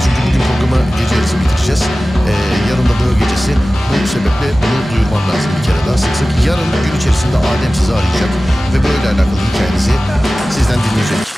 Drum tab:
CC |x---------------|----------------|----------------|----------------|
HH |--o-o-o-o-o-o-o-|o-o-o-o-o-o-o-o-|o-o-o-o-o-o-o-o-|o-o-o-o-o-o-o-o-|
SD |----o-------o---|----o-------o---|----o-------o---|----o-------o---|
BD |o--o----o-------|o--o----o-------|o--o----o-------|o--o----o-------|

CC |----------------|----------------|----------------|----------------|
HH |o-o-o-o-o-o-o-o-|o-o-o-o-o-o-o-o-|o-o-o-o-o-o-o-o-|o-o-o-o-o-o-----|
SD |----o-------o---|----o-------o---|----o-------o---|----o-------o-o-|
BD |o--o----o-------|o--o----o-------|o--o----o-------|o--o----o-------|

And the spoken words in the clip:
Çünkü bugün programı gece yarısı bitireceğiz. Ee, yarın da böğ gecesi. Bu sebeple bunu duyurmam lazım bir kere daha sık sık. Yarın gün içerisinde Adem sizi arayacak. Ve böyle alakalı hikayenizi sizden dinleyecek